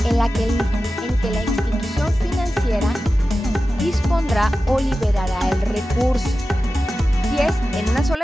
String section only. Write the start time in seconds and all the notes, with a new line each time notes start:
Already playing: C#3 G#3 E4
1.09 B2
3.06 D4
5.03 D3 B3 F#4